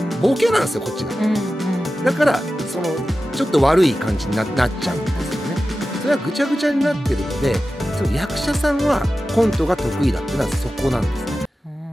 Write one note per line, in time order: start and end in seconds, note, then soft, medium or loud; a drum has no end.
0.00 1.08 G3 medium
0.00 1.08 A3 medium
0.00 1.08 B3 medium
0.00 3.05 B3 medium
0.00 1.08 D4 medium
0.00 3.05 G4 medium
0.00 0.11 A4 medium
0.00 1.08 A4 medium
0.00 6.03 A4 medium
0.00 6.03 D5 medium
0.00 riser medium
0.00 shaker soft
0.11 0.20 G4 medium
0.11 0.62 A4 loud
0.11 snare soft
0.11 closed hi-hat medium
0.11 shaker soft
0.24 0.33 D4 medium
0.24 closed hi-hat soft
0.24 high conga medium
0.24 shaker soft
0.36 0.45 D4 medium
0.36 open hi-hat loud
0.36 shaker medium
0.49 0.57 B4 medium
0.49 closed hi-hat soft
0.49 low conga medium
0.49 shaker soft
0.61 0.70 D4 medium
0.61 1.12 G4 medium
0.61 snare medium
0.61 closed hi-hat medium
0.61 high conga medium
0.61 shaker soft
0.74 0.82 D4 medium
0.74 closed hi-hat soft
0.74 shaker soft
0.86 0.95 C5 medium
0.86 open hi-hat loud
0.86 shaker medium
0.99 1.07 D4 medium
0.99 closed hi-hat soft
0.99 high conga medium
0.99 shaker soft
1.10 1.82 G3 medium
1.10 1.82 A3 medium
1.10 1.82 B3 medium
1.10 1.82 D4 medium
1.10 1.82 A4 medium
1.10 1.35 B4 loud
1.10 1.20 B4 loud
1.10 snare medium
1.10 closed hi-hat medium
1.10 shaker soft
1.24 1.32 D4 medium
1.24 closed hi-hat soft
1.24 shaker soft
1.35 1.44 D4 medium
1.35 1.82 G4 loud
1.35 open hi-hat loud
1.35 high conga medium
1.35 shaker medium
1.48 1.57 D4 medium
1.48 closed hi-hat soft
1.48 shaker soft
1.60 1.69 B4 medium
1.60 snare medium
1.60 closed hi-hat medium
1.60 shaker soft
1.73 1.81 D4 medium
1.73 closed hi-hat soft
1.73 shaker soft
1.85 3.06 G3 medium
1.85 3.06 A3 medium
1.85 3.06 B3 medium
1.85 3.06 D4 medium
1.85 1.94 D4 medium
1.85 3.06 A4 loud
1.85 2.08 A4 loud
1.85 open hi-hat loud
1.85 high conga medium
1.85 shaker medium
1.98 2.06 D4 medium
1.98 closed hi-hat soft
1.98 shaker soft
2.10 2.19 A4 medium
2.10 2.56 A4 loud
2.10 snare medium
2.10 closed hi-hat medium
2.10 shaker soft
2.23 2.31 D4 medium
2.23 closed hi-hat soft
2.23 high conga loud
2.23 shaker soft
2.35 2.44 D4 medium
2.35 open hi-hat loud
2.35 shaker medium
2.48 2.56 B4 medium
2.48 closed hi-hat soft
2.48 shaker soft
2.59 2.68 D4 medium
2.59 3.11 G4 loud
2.59 snare medium
2.59 closed hi-hat medium
2.59 high conga medium
2.59 shaker soft
2.72 2.81 D4 medium
2.72 closed hi-hat soft
2.72 shaker soft
2.84 2.93 D5 medium
2.84 open hi-hat loud
2.84 shaker medium
2.97 3.05 D4 medium
2.97 closed hi-hat soft
2.97 high conga medium
2.97 shaker soft
3.09 3.81 F#3 medium
3.09 3.81 A3 medium
3.09 6.03 C4 medium
3.09 3.81 C4 medium
3.09 3.81 D4 medium
3.09 6.04 F#4 medium
3.09 3.18 F#4 loud
3.09 3.81 A4 medium
3.09 3.36 C5 loud
3.09 kick loud
3.09 snare medium
3.09 closed hi-hat medium
3.09 shaker soft
3.22 3.30 A3 medium
3.22 closed hi-hat soft
3.22 low conga medium
3.22 shaker soft
3.34 3.43 A3 medium
3.34 3.85 A4 loud
3.34 snare medium
3.34 open hi-hat loud
3.34 high conga medium
3.34 shaker medium
3.47 3.55 A3 medium
3.47 closed hi-hat soft
3.47 shaker soft
3.58 3.68 F#4 medium
3.58 kick loud
3.58 snare medium
3.58 closed hi-hat medium
3.58 shaker soft
3.72 3.80 A3 medium
3.72 closed hi-hat soft
3.72 shaker soft
3.83 5.04 F#3 medium
3.83 5.04 A3 medium
3.83 3.92 A3 medium
3.83 5.04 C4 medium
3.83 5.05 D4 medium
3.83 5.04 A4 loud
3.83 4.08 B4 loud
3.83 snare medium
3.83 open hi-hat loud
3.83 high conga medium
3.83 shaker medium
3.96 4.04 A3 medium
3.96 closed hi-hat soft
3.96 shaker soft
4.08 4.17 E4 medium
4.08 4.54 B4 loud
4.08 kick loud
4.08 snare medium
4.08 closed hi-hat medium
4.08 shaker soft
4.21 4.29 A3 medium
4.21 closed hi-hat soft
4.21 high conga medium
4.21 shaker soft
4.33 4.42 A3 medium
4.33 snare medium
4.33 open hi-hat loud
4.33 shaker medium
4.46 4.54 F#4 medium
4.46 closed hi-hat soft
4.46 low conga medium
4.46 shaker soft
4.58 4.67 A3 medium
4.58 5.09 A4 loud
4.58 kick loud
4.58 snare medium
4.58 closed hi-hat medium
4.58 high conga medium
4.58 shaker soft
4.71 4.79 A3 medium
4.71 closed hi-hat soft
4.71 shaker soft
4.83 4.92 A4 medium
4.83 snare medium
4.83 open hi-hat loud
4.83 shaker medium
4.96 5.04 A3 medium
4.96 closed hi-hat soft
4.96 high conga medium
4.96 shaker soft
5.07 5.79 F#3 medium
5.07 5.79 A3 medium
5.07 5.79 C4 medium
5.07 5.79 D4 medium
5.07 5.79 A4 medium
5.07 5.16 A4 loud
5.07 5.34 C5 loud
5.07 kick loud
5.07 snare medium
5.07 closed hi-hat medium
5.07 shaker soft
5.20 5.28 D4 medium
5.20 snare medium
5.20 closed hi-hat soft
5.20 shaker soft
5.32 5.41 D4 medium
5.32 5.83 A4 loud
5.32 snare loud
5.32 open hi-hat loud
5.32 high conga medium
5.32 shaker medium
5.45 5.53 D4 medium
5.45 snare medium
5.45 closed hi-hat soft
5.45 shaker soft
5.57 5.66 B4 medium
5.57 kick loud
5.57 snare loud
5.57 closed hi-hat medium
5.57 shaker soft
5.70 5.78 D4 medium
5.70 snare medium
5.70 closed hi-hat soft
5.70 shaker soft
5.81 6.06 F#3 medium
5.81 6.06 A3 medium
5.81 6.06 C4 medium
5.81 6.06 D4 medium
5.81 5.91 D4 medium
5.81 6.06 A4 loud
5.81 6.07 B4 loud
5.81 snare loud
5.81 open hi-hat loud
5.81 high conga medium
5.81 shaker medium
5.95 6.03 D4 medium
5.95 snare medium
5.95 closed hi-hat soft
5.95 shaker soft
6.07 6.16 F#4 loud
6.20 6.28 D4 medium
6.31 6.40 D4 medium
6.44 6.52 E4 loud
6.56 6.65 D4 medium
6.69 6.77 D4 medium
6.69 high tom medium
6.81 6.90 D4 medium
6.81 mid tom medium
6.94 7.02 D4 medium
6.94 mid tom medium
7.06 7.77 G3 medium
7.06 7.77 A3 medium
7.06 7.77 B3 medium
7.06 7.77 D4 medium
7.06 7.32 A4 loud
7.06 7.77 A4 medium
7.06 7.15 A4 loud
7.06 kick loud
7.06 closed hi-hat medium
7.06 crash loud
7.06 impact medium
7.06 shaker medium
7.19 7.27 D4 medium
7.19 closed hi-hat soft
7.19 shaker soft
7.30 7.41 G1 medium
7.30 7.39 D4 medium
7.30 7.79 B4 loud
7.30 open hi-hat loud
7.43 7.53 G1 medium
7.43 7.52 D4 medium
7.43 closed hi-hat soft
7.43 shaker medium
7.55 7.64 B4 medium
7.55 kick loud
7.55 clap loud
7.55 closed hi-hat medium
7.55 shaker medium
7.68 7.76 D4 medium
7.68 closed hi-hat soft
7.68 shaker soft
7.80 7.91 G1 medium
7.80 9.01 G3 medium
7.80 9.01 A3 medium
7.80 9.01 B3 medium
7.80 7.89 D4 medium
7.80 9.01 D4 medium
7.80 9.01 A4 loud
7.80 8.55 E5 loud
7.80 open hi-hat loud
7.93 8.03 G2 medium
7.93 8.01 D4 medium
7.93 closed hi-hat soft
7.93 shaker medium
8.05 8.14 G4 medium
8.05 kick loud
8.05 closed hi-hat medium
8.05 shaker medium
8.18 8.26 D4 medium
8.18 closed hi-hat soft
8.18 shaker soft
8.29 8.40 G1 loud
8.29 8.39 D4 medium
8.29 open hi-hat loud
8.43 8.52 G1 medium
8.43 8.51 B4 medium
8.43 closed hi-hat soft
8.43 shaker medium
8.54 8.63 D4 medium
8.54 9.05 D5 loud
8.54 kick loud
8.54 clap loud
8.54 closed hi-hat medium
8.54 shaker medium
8.67 8.76 D4 medium
8.67 closed hi-hat soft
8.67 shaker soft
8.79 8.90 G1 medium
8.79 8.88 C5 medium
8.79 open hi-hat loud
8.92 9.02 G1 medium
8.92 9.00 D4 medium
8.92 closed hi-hat soft
8.92 shaker medium
9.04 9.76 G3 medium
9.04 9.76 A3 medium
9.04 9.76 B3 medium
9.04 9.76 D4 medium
9.04 9.76 A4 medium
9.04 9.13 B4 loud
9.04 9.30 E5 loud
9.04 kick loud
9.04 closed hi-hat medium
9.04 shaker medium
9.17 9.25 D4 medium
9.17 closed hi-hat soft
9.17 shaker soft
9.28 9.39 G1 medium
9.28 9.38 D4 medium
9.28 9.78 D5 loud
9.28 open hi-hat loud
9.42 9.51 G1 medium
9.42 9.50 D4 medium
9.42 clap soft
9.42 closed hi-hat soft
9.42 shaker medium
9.54 9.63 B4 loud
9.54 kick loud
9.54 clap loud
9.54 closed hi-hat medium
9.54 shaker medium
9.67 9.75 D4 medium
9.67 closed hi-hat soft
9.67 shaker soft
9.78 9.89 G1 medium
9.78 11.00 G3 medium
9.78 11.00 A3 medium
9.78 11.00 B3 medium
9.78 11.00 D4 medium
9.78 9.87 D4 medium
9.78 10.49 A4 medium
9.78 11.00 A4 loud
9.78 open hi-hat loud
9.91 10.01 G2 medium
9.91 10.00 D4 medium
9.91 closed hi-hat soft
9.91 shaker medium
10.03 10.12 A4 medium
10.03 kick loud
10.03 closed hi-hat medium
10.03 shaker medium
10.16 10.24 D4 medium
10.16 closed hi-hat soft
10.16 shaker soft
10.28 10.39 G1 loud
10.28 10.37 D4 medium
10.28 open hi-hat loud
10.41 10.51 G1 medium
10.41 10.49 B4 medium
10.41 closed hi-hat soft
10.41 shaker medium
10.53 10.62 D4 medium
10.53 kick loud
10.53 clap loud
10.53 closed hi-hat medium
10.53 shaker medium
10.66 10.74 D4 medium
10.66 closed hi-hat soft
10.66 shaker soft
10.78 10.88 G1 medium
10.78 10.87 D5 medium
10.78 open hi-hat loud
10.91 11.00 G1 medium
10.91 10.99 D4 medium
10.91 closed hi-hat soft
10.91 shaker medium
11.02 11.45 F#3 medium
11.02 11.45 A3 medium
11.02 11.45 C4 medium
11.02 11.45 D4 medium
11.02 11.11 F#4 loud
11.02 11.45 A4 medium
11.02 11.26 B4 loud
11.02 kick loud
11.02 closed hi-hat medium
11.02 shaker medium
11.16 11.24 A3 medium
11.16 closed hi-hat soft
11.16 shaker soft
11.27 11.38 D2 loud
11.27 11.36 A3 medium
11.27 11.45 C5 loud
11.27 open hi-hat loud
11.40 11.45 D2 medium
11.40 11.45 A3 medium
11.40 closed hi-hat soft
11.40 shaker medium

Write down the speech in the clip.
ボケなんですよこっちが。うんうんうんだからうんそのちょっと悪い感じにななっちゃうんですよね。それはぐちゃぐちゃになってるのでうんその役者さんはコントが得意だってのはそこなんですね。